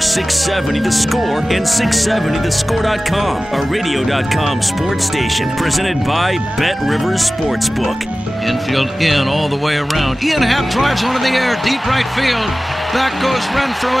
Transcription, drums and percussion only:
0.04 short guiro medium
0.24 high bongo medium
0.24 high conga soft
0.24 high timbale medium
0.24 long guiro medium
0.45 high bongo soft
0.45 high conga soft
0.45 high timbale loud
0.45 claves medium
0.66 high bongo medium
0.66 low bongo medium
0.66 high conga soft
0.66 short guiro medium
0.87 high bongo soft
0.87 high conga medium
0.87 high timbale medium
0.87 short guiro medium
1.08 high bongo medium
1.08 high timbale loud
1.08 long guiro medium
1.08 claves medium
1.29 high conga soft
1.51 high bongo medium
1.51 high conga loud
1.51 high timbale medium
1.51 short guiro medium
1.72 high bongo soft
1.72 high conga soft
1.72 high timbale loud
1.72 short guiro medium
1.72 claves medium
1.93 high bongo medium
1.93 high conga soft
1.93 long guiro medium
2.14 high bongo soft
2.14 high conga soft
2.14 high timbale medium
2.35 high bongo medium
2.35 low bongo medium
2.35 high conga medium
2.35 high timbale medium
2.35 low timbale medium
2.35 short guiro medium
2.35 claves medium
2.56 high bongo soft
2.56 high conga medium
2.56 short guiro medium
2.77 high bongo medium
2.77 high conga soft
2.77 high timbale medium
2.77 long guiro medium
2.98 high bongo soft
2.98 high conga soft
2.98 high timbale medium
3.19 high bongo medium
3.19 high conga loud
3.19 high timbale medium
3.19 short guiro medium
3.19 claves medium
3.41 short guiro medium
3.62 high bongo medium
3.62 high conga soft
3.62 high timbale medium
3.62 long guiro medium
3.83 high bongo soft
3.83 high conga soft
3.83 high timbale medium
3.83 claves medium
4.04 high bongo medium
4.04 low bongo medium
4.04 high conga soft
4.04 low timbale medium
4.04 short guiro medium
4.25 high bongo soft
4.25 high conga medium
4.25 high timbale medium
4.25 short guiro medium
4.46 high bongo medium
4.46 high conga soft
4.46 high timbale loud
4.46 long guiro medium
4.46 claves medium
4.68 high conga soft
4.89 high bongo medium
4.89 high conga medium
4.89 high timbale medium
4.89 short guiro medium
5.10 high bongo soft
5.10 high conga soft
5.10 high timbale loud
5.10 short guiro medium
5.10 claves medium
5.31 high bongo medium
5.31 high conga soft
5.31 long guiro medium
5.52 high bongo soft
5.52 high conga soft
5.52 high timbale medium
5.73 high bongo medium
5.73 low bongo medium
5.73 high conga medium
5.73 high timbale medium
5.73 short guiro medium
5.73 claves medium
5.94 high bongo soft
5.94 high conga medium
5.94 short guiro medium
6.15 high bongo medium
6.15 high conga soft
6.15 high timbale medium
6.15 long guiro medium
6.37 high bongo soft
6.37 high conga soft
6.37 high timbale medium
6.58 high bongo medium
6.58 high conga loud
6.58 high timbale medium
6.58 short guiro medium
6.58 claves medium
6.79 short guiro medium
7.00 high bongo medium
7.00 high conga soft
7.00 high timbale medium
7.00 long guiro medium
7.21 high bongo soft
7.21 high conga soft
7.21 high timbale loud
7.21 claves medium
7.42 high bongo medium
7.42 low bongo medium
7.42 high conga soft
7.42 short guiro medium
7.63 high bongo soft
7.63 high conga medium
7.63 high timbale medium
7.63 short guiro medium
7.84 high bongo medium
7.84 high conga soft
7.84 high timbale medium
7.84 long guiro medium
7.84 claves medium
8.05 high conga soft
8.26 high bongo medium
8.26 high conga loud
8.26 high timbale medium
8.26 short guiro medium
8.47 high bongo soft
8.47 high conga soft
8.47 high timbale loud
8.47 short guiro medium
8.47 claves medium
8.69 high bongo medium
8.69 high conga soft
8.69 long guiro medium
8.90 high bongo soft
8.90 high conga soft
8.90 high timbale medium
9.10 high bongo medium
9.10 low bongo medium
9.10 high conga medium
9.10 high timbale medium
9.10 short guiro medium
9.10 claves medium
9.32 high bongo soft
9.32 high conga medium
9.32 short guiro medium
9.95 high bongo medium
9.95 high conga loud
9.95 high timbale loud
9.95 long guiro loud
9.95 claves loud
10.37 high bongo medium
10.37 high conga medium
10.37 high timbale loud
10.37 long guiro medium
10.37 claves medium
10.58 high bongo medium
10.58 high conga medium
10.58 high timbale loud
10.58 long guiro loud
10.58 claves medium
10.79 high bongo medium
10.79 high conga loud
10.79 high timbale medium
10.79 long guiro medium
10.79 claves loud
11.21 high bongo medium
11.21 high conga soft
11.21 high timbale medium
11.21 long guiro medium
11.21 claves medium
11.43 high conga soft
11.63 high bongo medium
11.63 high conga loud
11.63 high timbale medium
11.63 short guiro medium
11.84 high bongo soft
11.84 high conga soft
11.84 low conga medium
11.84 high timbale loud
11.84 short guiro medium
11.84 claves medium
12.06 high bongo medium
12.06 long guiro medium
12.27 high bongo soft
12.27 high conga soft
12.27 high timbale medium
12.48 high bongo medium
12.48 low bongo medium
12.48 high conga medium
12.48 high timbale medium
12.48 low timbale medium
12.48 short guiro medium
12.48 claves medium
12.69 high bongo soft
12.69 high conga medium
12.69 short guiro medium
12.90 high bongo medium
12.90 high conga soft
12.90 high timbale medium
12.90 long guiro medium
13.11 high bongo soft
13.11 high conga soft
13.11 high timbale medium
13.32 high bongo medium
13.32 high conga medium
13.32 high timbale loud
13.32 short guiro medium
13.32 claves medium
13.53 short guiro medium

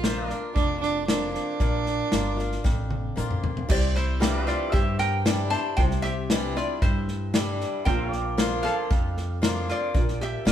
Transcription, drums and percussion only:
0.04 snare medium
0.04 hi-hat pedal medium
0.30 snare soft
0.56 kick loud
0.56 snare soft
0.83 snare soft
1.08 snare loud
1.08 hi-hat pedal medium
1.35 snare soft
1.60 kick loud
1.60 snare soft
1.86 snare soft
2.12 snare loud
2.12 hi-hat pedal medium
2.39 snare soft
2.52 snare soft
2.64 kick loud
2.64 snare medium
2.91 high tom medium
3.17 hi-hat pedal medium
3.17 mid tom medium
3.31 mid tom medium
3.44 floor tom medium
3.57 floor tom medium
3.70 kick loud
3.70 snare soft
3.70 crash loud
3.96 snare soft
4.22 snare loud
4.22 hi-hat pedal medium
4.48 snare soft
4.74 kick loud
4.74 snare soft
5.00 snare soft
5.26 snare loud
5.26 hi-hat pedal medium
5.52 snare soft
5.78 kick loud
5.78 snare soft
5.91 snare soft
6.04 snare soft
6.30 snare loud
6.30 hi-hat pedal medium
6.57 snare soft
6.82 kick loud
6.82 snare soft
7.08 snare soft
7.34 snare loud
7.34 hi-hat pedal loud
7.61 snare soft
7.86 kick loud
7.86 snare soft
8.13 snare soft
8.38 snare loud
8.38 hi-hat pedal medium
8.65 snare soft
8.91 kick loud
8.91 snare soft
9.17 snare soft
9.43 snare loud
9.43 hi-hat pedal medium
9.69 snare soft
9.94 kick loud
9.94 snare soft
10.08 snare soft
10.21 snare soft
10.47 snare loud
10.47 hi-hat pedal medium

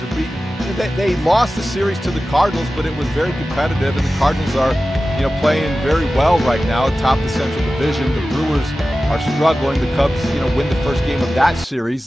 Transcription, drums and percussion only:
0.11 kick loud
0.11 snare loud
0.11 open hi-hat medium
0.59 snare loud
0.59 open hi-hat medium
0.59 tambourine loud
1.08 kick loud
1.08 snare loud
1.08 open hi-hat medium
1.57 snare loud
1.57 open hi-hat medium
1.57 tambourine loud
2.05 kick loud
2.05 snare loud
2.05 open hi-hat medium
2.53 snare loud
2.53 open hi-hat medium
2.53 tambourine medium
2.78 kick medium
3.02 kick loud
3.02 snare medium
3.26 high tom medium
3.50 mid tom medium
3.50 tambourine loud
3.63 mid tom medium
3.75 floor tom loud
3.87 floor tom medium
3.98 kick loud
3.98 crash loud
3.98 tambourine medium
3.98 crash medium
4.23 kick medium
4.23 tambourine soft
4.46 snare loud
4.46 tambourine medium
4.46 crash medium
4.71 kick medium
4.71 tambourine medium
4.95 kick loud
4.95 crash medium
5.19 kick medium
5.19 tambourine medium
5.43 snare loud
5.43 tambourine medium
5.43 crash medium
5.67 tambourine medium
5.91 kick loud
5.91 tambourine medium
5.91 crash medium
6.15 kick medium
6.15 tambourine soft
6.38 snare loud
6.38 tambourine medium
6.38 crash medium
6.62 kick medium
6.62 tambourine medium
6.87 kick loud
6.87 crash medium
7.10 kick medium
7.10 tambourine medium
7.33 snare loud
7.33 tambourine medium
7.33 crash medium
7.57 kick loud
7.57 tambourine medium
7.82 tambourine medium
7.82 crash medium
8.07 kick medium
8.07 tambourine soft
8.30 snare loud
8.30 tambourine medium
8.30 crash medium
8.54 kick medium
8.54 tambourine medium
8.79 kick loud
8.79 crash medium
9.03 kick medium
9.03 tambourine medium
9.27 snare loud
9.27 tambourine loud
9.27 crash medium
9.52 tambourine medium
9.75 kick loud
9.75 tambourine medium
9.75 crash medium
9.99 kick medium
9.99 tambourine soft
10.24 snare loud
10.24 tambourine loud
10.24 crash medium
10.48 kick medium
10.48 tambourine medium
10.72 kick loud
10.72 crash medium
10.95 kick medium
10.95 tambourine medium
11.18 snare loud
11.18 tambourine loud
11.18 crash medium
11.43 tambourine medium

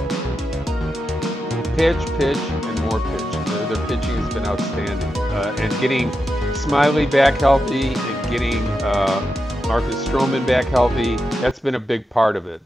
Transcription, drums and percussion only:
0.11 snare loud
0.11 closed hi-hat loud
0.39 kick medium
0.39 closed hi-hat medium
0.53 closed hi-hat medium
0.67 kick loud
0.67 closed hi-hat medium
0.95 closed hi-hat medium
1.09 closed hi-hat medium
1.23 snare loud
1.23 closed hi-hat loud
1.51 closed hi-hat medium
1.65 kick loud
1.65 closed hi-hat medium
1.79 kick loud
1.79 closed hi-hat loud
2.07 kick medium
2.07 closed hi-hat medium
2.21 closed hi-hat medium
2.35 snare loud
2.35 closed hi-hat loud
2.63 closed hi-hat medium
2.77 closed hi-hat medium
2.91 kick loud
2.91 closed hi-hat medium
3.19 closed hi-hat medium
3.33 closed hi-hat medium
3.47 snare loud
3.47 closed hi-hat medium
3.75 closed hi-hat medium
3.89 kick loud
3.89 closed hi-hat medium
4.03 kick loud
4.03 snare medium
4.03 closed hi-hat medium
4.31 kick medium
4.31 closed hi-hat medium
4.45 closed hi-hat medium
4.59 snare loud
4.59 closed hi-hat medium
4.87 kick medium
4.87 closed hi-hat medium
5.01 closed hi-hat medium
5.15 kick loud
5.15 closed hi-hat medium
5.43 closed hi-hat medium
5.57 closed hi-hat medium
5.71 snare loud
5.71 closed hi-hat medium
5.99 closed hi-hat medium
6.13 kick loud
6.13 closed hi-hat medium
6.27 kick loud
6.27 closed hi-hat medium
6.55 kick medium
6.55 closed hi-hat medium
6.69 closed hi-hat medium
6.83 snare loud
6.83 closed hi-hat medium
7.11 closed hi-hat medium
7.26 closed hi-hat medium
7.40 kick loud
7.40 closed hi-hat medium
7.68 closed hi-hat medium
7.82 closed hi-hat medium
7.96 snare loud
7.96 closed hi-hat medium
8.24 closed hi-hat medium
8.38 kick loud
8.38 closed hi-hat medium
8.52 kick loud
8.52 snare medium
8.52 closed hi-hat medium
8.80 kick medium
8.80 closed hi-hat medium
8.94 closed hi-hat medium
9.08 snare loud
9.08 closed hi-hat medium
9.36 kick medium
9.36 closed hi-hat medium
9.50 closed hi-hat medium
9.64 kick loud
9.64 closed hi-hat medium
9.92 closed hi-hat medium
10.06 closed hi-hat medium
10.20 snare loud
10.20 closed hi-hat medium
10.48 closed hi-hat medium
10.62 kick loud
10.62 closed hi-hat medium
10.76 kick loud
10.76 closed hi-hat medium
11.04 kick medium
11.04 closed hi-hat medium
11.18 closed hi-hat medium
11.32 snare loud
11.32 closed hi-hat medium

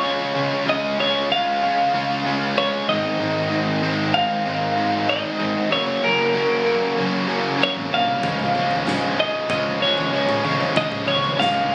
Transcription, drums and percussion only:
8.23 kick medium
8.23 floor tom medium
8.39 mid tom medium
8.55 floor tom medium
8.71 floor tom medium
8.87 snare medium
8.87 mid tom medium
9.50 kick loud
9.50 floor tom medium
9.98 floor tom medium
10.29 mid tom medium
10.45 floor tom medium
10.61 floor tom medium
10.76 kick medium
10.76 floor tom medium
10.92 mid tom medium
11.08 floor tom medium
11.24 floor tom medium
11.40 snare medium
11.40 mid tom medium

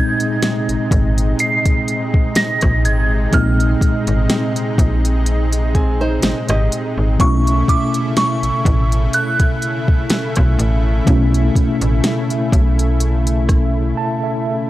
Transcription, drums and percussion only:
0.20 closed hi-hat soft
0.42 snare loud
0.42 closed hi-hat medium
0.69 closed hi-hat soft
0.91 kick loud
0.91 closed hi-hat medium
1.18 closed hi-hat medium
1.39 closed hi-hat medium
1.66 kick medium
1.66 closed hi-hat medium
1.88 closed hi-hat medium
2.14 kick loud
2.35 snare loud
2.35 closed hi-hat medium
2.61 kick loud
2.61 cross-stick medium
2.61 closed hi-hat soft
2.85 closed hi-hat medium
3.33 kick loud
3.33 closed hi-hat medium
3.60 closed hi-hat soft
3.81 kick loud
3.81 closed hi-hat medium
4.07 closed hi-hat soft
4.30 snare loud
4.30 closed hi-hat medium
4.56 closed hi-hat soft
4.78 kick loud
4.78 closed hi-hat medium
5.05 closed hi-hat medium
5.26 closed hi-hat medium
5.53 closed hi-hat medium
5.75 kick medium
5.75 closed hi-hat soft
6.22 snare loud
6.22 closed hi-hat medium
6.49 cross-stick medium
6.49 closed hi-hat medium
6.72 closed hi-hat medium
7.20 kick loud
7.20 closed hi-hat medium
7.47 closed hi-hat soft
7.68 kick medium
7.68 closed hi-hat medium
7.94 closed hi-hat soft
8.17 snare loud
8.17 closed hi-hat medium
8.43 closed hi-hat soft
8.65 kick loud
8.65 closed hi-hat medium
8.92 closed hi-hat medium
9.13 closed hi-hat medium
9.40 kick medium
9.40 closed hi-hat medium
9.62 closed hi-hat soft
9.88 kick loud
10.10 snare loud
10.10 closed hi-hat medium
10.36 kick medium
10.36 cross-stick medium
10.36 closed hi-hat medium
10.59 closed hi-hat medium
11.07 kick loud
11.07 closed hi-hat medium
11.34 closed hi-hat soft
11.55 kick medium
11.55 closed hi-hat medium
11.81 closed hi-hat medium
12.04 snare loud
12.04 closed hi-hat medium
12.30 closed hi-hat soft
12.52 kick loud
12.52 closed hi-hat medium
12.79 closed hi-hat medium
13.00 closed hi-hat medium
13.27 closed hi-hat medium
13.49 kick medium
13.49 cross-stick medium
13.49 closed hi-hat soft

